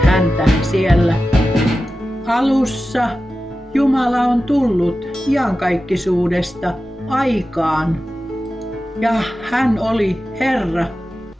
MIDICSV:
0, 0, Header, 1, 7, 480
1, 0, Start_track
1, 0, Tempo, 434153
1, 42, Time_signature, 4, 2, 24, 8
1, 12528, End_track
2, 0, Start_track
2, 0, Title_t, "Clean electric guitar"
2, 0, Program_c, 0, 27
2, 71, Note_on_c, 0, 73, 64
2, 1446, Note_off_c, 0, 73, 0
2, 12528, End_track
3, 0, Start_track
3, 0, Title_t, "Upright piano"
3, 0, Program_c, 1, 0
3, 0, Control_c, 1, 64, 127
3, 0, Note_on_c, 1, 33, 63
3, 0, Note_on_c, 1, 45, 62
3, 0, Note_on_c, 1, 61, 75
3, 0, Note_on_c, 1, 64, 64
3, 0, Note_on_c, 1, 69, 62
3, 0, Note_on_c, 1, 76, 70
3, 43, Note_off_c, 1, 61, 0
3, 43, Note_on_c, 1, 61, 75
3, 45, Note_off_c, 1, 45, 0
3, 45, Note_off_c, 1, 64, 0
3, 45, Note_on_c, 1, 45, 58
3, 45, Note_on_c, 1, 64, 85
3, 46, Note_off_c, 1, 33, 0
3, 46, Note_on_c, 1, 33, 59
3, 50, Note_off_c, 1, 69, 0
3, 50, Note_on_c, 1, 69, 82
3, 55, Note_off_c, 1, 76, 0
3, 55, Note_on_c, 1, 76, 101
3, 376, Note_off_c, 1, 61, 0
3, 377, Note_off_c, 1, 64, 0
3, 379, Note_off_c, 1, 69, 0
3, 382, Note_off_c, 1, 76, 0
3, 513, Note_on_c, 1, 61, 66
3, 517, Note_on_c, 1, 64, 55
3, 523, Note_on_c, 1, 69, 65
3, 529, Note_on_c, 1, 76, 75
3, 850, Note_off_c, 1, 61, 0
3, 852, Note_off_c, 1, 64, 0
3, 855, Note_off_c, 1, 69, 0
3, 858, Note_off_c, 1, 76, 0
3, 986, Note_on_c, 1, 61, 82
3, 995, Note_on_c, 1, 64, 69
3, 997, Note_on_c, 1, 69, 69
3, 1004, Note_on_c, 1, 76, 77
3, 1232, Note_on_c, 1, 81, 66
3, 1326, Note_off_c, 1, 61, 0
3, 1330, Note_off_c, 1, 64, 0
3, 1331, Note_off_c, 1, 69, 0
3, 1334, Note_off_c, 1, 76, 0
3, 1457, Note_off_c, 1, 81, 0
3, 1469, Note_on_c, 1, 61, 75
3, 1473, Note_on_c, 1, 64, 76
3, 1475, Note_on_c, 1, 78, 60
3, 1478, Note_on_c, 1, 69, 75
3, 1484, Note_on_c, 1, 76, 86
3, 1698, Note_off_c, 1, 78, 0
3, 1703, Note_off_c, 1, 76, 0
3, 1720, Note_on_c, 1, 76, 71
3, 1806, Note_off_c, 1, 61, 0
3, 1809, Note_off_c, 1, 64, 0
3, 1811, Note_off_c, 1, 69, 0
3, 1911, Note_off_c, 1, 45, 0
3, 1912, Note_off_c, 1, 33, 0
3, 1940, Note_off_c, 1, 76, 0
3, 1968, Control_c, 1, 64, 0
3, 12528, End_track
4, 0, Start_track
4, 0, Title_t, "Twelve-string acoustic guitar"
4, 0, Program_c, 2, 25
4, 36, Note_on_c, 2, 45, 71
4, 46, Note_on_c, 2, 52, 62
4, 50, Note_on_c, 2, 57, 75
4, 53, Note_on_c, 2, 61, 75
4, 59, Note_on_c, 2, 64, 77
4, 62, Note_on_c, 2, 69, 76
4, 143, Note_off_c, 2, 69, 0
4, 156, Note_off_c, 2, 64, 0
4, 157, Note_on_c, 2, 69, 47
4, 159, Note_off_c, 2, 45, 0
4, 164, Note_off_c, 2, 52, 0
4, 166, Note_off_c, 2, 57, 0
4, 167, Note_off_c, 2, 61, 0
4, 170, Note_on_c, 2, 64, 44
4, 180, Note_on_c, 2, 61, 38
4, 187, Note_on_c, 2, 57, 36
4, 371, Note_off_c, 2, 69, 0
4, 382, Note_off_c, 2, 64, 0
4, 384, Note_on_c, 2, 69, 48
4, 395, Note_on_c, 2, 64, 47
4, 398, Note_off_c, 2, 61, 0
4, 404, Note_off_c, 2, 57, 0
4, 411, Note_on_c, 2, 61, 45
4, 417, Note_on_c, 2, 57, 41
4, 509, Note_off_c, 2, 57, 0
4, 512, Note_off_c, 2, 69, 0
4, 512, Note_on_c, 2, 45, 72
4, 514, Note_off_c, 2, 61, 0
4, 517, Note_off_c, 2, 64, 0
4, 520, Note_on_c, 2, 52, 72
4, 523, Note_on_c, 2, 57, 77
4, 527, Note_on_c, 2, 61, 74
4, 532, Note_on_c, 2, 64, 80
4, 541, Note_on_c, 2, 69, 76
4, 620, Note_off_c, 2, 69, 0
4, 633, Note_off_c, 2, 64, 0
4, 633, Note_on_c, 2, 69, 53
4, 635, Note_off_c, 2, 45, 0
4, 639, Note_off_c, 2, 52, 0
4, 640, Note_off_c, 2, 57, 0
4, 643, Note_off_c, 2, 61, 0
4, 646, Note_on_c, 2, 64, 52
4, 656, Note_on_c, 2, 61, 50
4, 667, Note_on_c, 2, 57, 43
4, 1098, Note_off_c, 2, 69, 0
4, 1111, Note_on_c, 2, 69, 55
4, 1114, Note_off_c, 2, 64, 0
4, 1125, Note_off_c, 2, 61, 0
4, 1127, Note_on_c, 2, 64, 55
4, 1131, Note_off_c, 2, 57, 0
4, 1138, Note_on_c, 2, 61, 48
4, 1149, Note_on_c, 2, 57, 44
4, 1216, Note_off_c, 2, 57, 0
4, 1226, Note_off_c, 2, 61, 0
4, 1229, Note_on_c, 2, 57, 61
4, 1234, Note_off_c, 2, 69, 0
4, 1240, Note_on_c, 2, 61, 59
4, 1242, Note_off_c, 2, 64, 0
4, 1254, Note_on_c, 2, 64, 57
4, 1267, Note_on_c, 2, 69, 57
4, 1463, Note_off_c, 2, 57, 0
4, 1469, Note_on_c, 2, 45, 90
4, 1471, Note_off_c, 2, 61, 0
4, 1471, Note_on_c, 2, 52, 85
4, 1475, Note_off_c, 2, 64, 0
4, 1475, Note_off_c, 2, 69, 0
4, 1476, Note_on_c, 2, 57, 89
4, 1485, Note_on_c, 2, 61, 81
4, 1489, Note_on_c, 2, 64, 87
4, 1489, Note_on_c, 2, 69, 80
4, 1692, Note_off_c, 2, 57, 0
4, 1706, Note_on_c, 2, 57, 53
4, 1710, Note_off_c, 2, 61, 0
4, 1712, Note_off_c, 2, 45, 0
4, 1713, Note_off_c, 2, 52, 0
4, 1722, Note_off_c, 2, 64, 0
4, 1722, Note_off_c, 2, 69, 0
4, 1723, Note_on_c, 2, 61, 55
4, 1734, Note_on_c, 2, 64, 69
4, 1744, Note_on_c, 2, 69, 75
4, 1811, Note_off_c, 2, 69, 0
4, 1824, Note_on_c, 2, 69, 56
4, 1826, Note_off_c, 2, 64, 0
4, 1830, Note_off_c, 2, 57, 0
4, 1839, Note_off_c, 2, 61, 0
4, 1839, Note_on_c, 2, 64, 57
4, 1851, Note_on_c, 2, 61, 48
4, 1859, Note_on_c, 2, 57, 40
4, 1949, Note_off_c, 2, 69, 0
4, 1957, Note_off_c, 2, 64, 0
4, 1963, Note_off_c, 2, 61, 0
4, 1967, Note_off_c, 2, 57, 0
4, 12528, End_track
5, 0, Start_track
5, 0, Title_t, "Steel-string acoustic guitar"
5, 0, Program_c, 3, 25
5, 1950, Note_on_c, 3, 50, 42
5, 1955, Note_on_c, 3, 54, 34
5, 1966, Note_on_c, 3, 57, 33
5, 1973, Note_on_c, 3, 64, 36
5, 1977, Note_on_c, 3, 66, 38
5, 2201, Note_off_c, 3, 57, 0
5, 2206, Note_on_c, 3, 57, 39
5, 2430, Note_off_c, 3, 54, 0
5, 2434, Note_on_c, 3, 54, 35
5, 2678, Note_off_c, 3, 57, 0
5, 2682, Note_on_c, 3, 57, 36
5, 2921, Note_on_c, 3, 45, 45
5, 3165, Note_off_c, 3, 57, 0
5, 3169, Note_on_c, 3, 57, 35
5, 3401, Note_off_c, 3, 66, 0
5, 3406, Note_on_c, 3, 69, 40
5, 3639, Note_off_c, 3, 64, 0
5, 3643, Note_on_c, 3, 64, 40
5, 3843, Note_off_c, 3, 50, 0
5, 3846, Note_off_c, 3, 54, 0
5, 3849, Note_off_c, 3, 45, 0
5, 3872, Note_on_c, 3, 50, 42
5, 3906, Note_off_c, 3, 64, 0
5, 4123, Note_off_c, 3, 57, 0
5, 4128, Note_on_c, 3, 57, 38
5, 4359, Note_on_c, 3, 54, 44
5, 4603, Note_off_c, 3, 57, 0
5, 4607, Note_on_c, 3, 57, 39
5, 4836, Note_on_c, 3, 45, 44
5, 5080, Note_off_c, 3, 57, 0
5, 5084, Note_on_c, 3, 57, 41
5, 5325, Note_off_c, 3, 69, 0
5, 5330, Note_on_c, 3, 69, 40
5, 5563, Note_on_c, 3, 61, 38
5, 5685, Note_off_c, 3, 61, 0
5, 5685, Note_on_c, 3, 64, 35
5, 5767, Note_off_c, 3, 50, 0
5, 5768, Note_off_c, 3, 45, 0
5, 5770, Note_off_c, 3, 54, 0
5, 5798, Note_on_c, 3, 45, 41
5, 5801, Note_off_c, 3, 64, 0
5, 6039, Note_off_c, 3, 57, 0
5, 6043, Note_on_c, 3, 61, 41
5, 6282, Note_on_c, 3, 52, 45
5, 6522, Note_off_c, 3, 61, 0
5, 6526, Note_on_c, 3, 61, 40
5, 6755, Note_off_c, 3, 45, 0
5, 6760, Note_on_c, 3, 45, 44
5, 6993, Note_off_c, 3, 61, 0
5, 7006, Note_on_c, 3, 61, 40
5, 7235, Note_off_c, 3, 69, 0
5, 7239, Note_on_c, 3, 69, 40
5, 7482, Note_on_c, 3, 64, 34
5, 7690, Note_off_c, 3, 45, 0
5, 7694, Note_off_c, 3, 61, 0
5, 7719, Note_on_c, 3, 45, 42
5, 7966, Note_on_c, 3, 61, 39
5, 8190, Note_off_c, 3, 52, 0
5, 8194, Note_on_c, 3, 52, 39
5, 8430, Note_off_c, 3, 61, 0
5, 8443, Note_on_c, 3, 61, 37
5, 8661, Note_off_c, 3, 45, 0
5, 8674, Note_on_c, 3, 45, 42
5, 8911, Note_off_c, 3, 61, 0
5, 8924, Note_on_c, 3, 61, 37
5, 9163, Note_off_c, 3, 69, 0
5, 9167, Note_on_c, 3, 69, 36
5, 9398, Note_off_c, 3, 64, 0
5, 9402, Note_on_c, 3, 64, 38
5, 9608, Note_off_c, 3, 45, 0
5, 9613, Note_off_c, 3, 61, 0
5, 9643, Note_on_c, 3, 50, 46
5, 9676, Note_off_c, 3, 64, 0
5, 9896, Note_on_c, 3, 57, 41
5, 10125, Note_off_c, 3, 52, 0
5, 10130, Note_on_c, 3, 54, 44
5, 10376, Note_off_c, 3, 57, 0
5, 10380, Note_on_c, 3, 57, 34
5, 10611, Note_on_c, 3, 45, 45
5, 10859, Note_off_c, 3, 57, 0
5, 10863, Note_on_c, 3, 57, 42
5, 11098, Note_off_c, 3, 69, 0
5, 11103, Note_on_c, 3, 69, 39
5, 11340, Note_on_c, 3, 64, 40
5, 11534, Note_off_c, 3, 50, 0
5, 11537, Note_off_c, 3, 45, 0
5, 11537, Note_off_c, 3, 54, 0
5, 11565, Note_on_c, 3, 50, 51
5, 11598, Note_off_c, 3, 64, 0
5, 11806, Note_off_c, 3, 57, 0
5, 11810, Note_on_c, 3, 57, 42
5, 12039, Note_on_c, 3, 54, 43
5, 12277, Note_off_c, 3, 57, 0
5, 12281, Note_on_c, 3, 57, 37
5, 12528, Note_off_c, 3, 50, 0
5, 12528, Note_off_c, 3, 54, 0
5, 12528, Note_off_c, 3, 57, 0
5, 12528, Note_off_c, 3, 69, 0
5, 12528, End_track
6, 0, Start_track
6, 0, Title_t, "Fingered electric bass"
6, 0, Program_c, 4, 33
6, 37, Note_on_c, 4, 33, 93
6, 403, Note_off_c, 4, 33, 0
6, 515, Note_on_c, 4, 33, 91
6, 880, Note_off_c, 4, 33, 0
6, 994, Note_on_c, 4, 45, 96
6, 1360, Note_off_c, 4, 45, 0
6, 1469, Note_on_c, 4, 33, 89
6, 1654, Note_off_c, 4, 33, 0
6, 1712, Note_on_c, 4, 33, 82
6, 1896, Note_off_c, 4, 33, 0
6, 12528, End_track
7, 0, Start_track
7, 0, Title_t, "Drums"
7, 39, Note_on_c, 9, 36, 99
7, 149, Note_off_c, 9, 36, 0
7, 515, Note_on_c, 9, 38, 113
7, 516, Note_on_c, 9, 36, 81
7, 625, Note_off_c, 9, 38, 0
7, 626, Note_off_c, 9, 36, 0
7, 993, Note_on_c, 9, 36, 97
7, 1104, Note_off_c, 9, 36, 0
7, 1470, Note_on_c, 9, 38, 55
7, 1471, Note_on_c, 9, 36, 74
7, 1580, Note_off_c, 9, 38, 0
7, 1582, Note_off_c, 9, 36, 0
7, 1711, Note_on_c, 9, 38, 75
7, 1822, Note_off_c, 9, 38, 0
7, 1831, Note_on_c, 9, 38, 71
7, 1942, Note_off_c, 9, 38, 0
7, 12528, End_track
0, 0, End_of_file